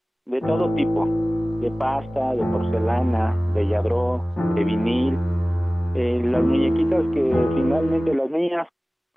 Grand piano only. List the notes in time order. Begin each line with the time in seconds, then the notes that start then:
0.41 A1 A2 E3 B3 C4 A4
2.39 F2 F3 A3 C4 A4
4.36 F2 F3 D4 E4
4.41 A4
6.33 E2 E3 A3 C4 A4
7.30 E2 E3 G#3 B3 G#4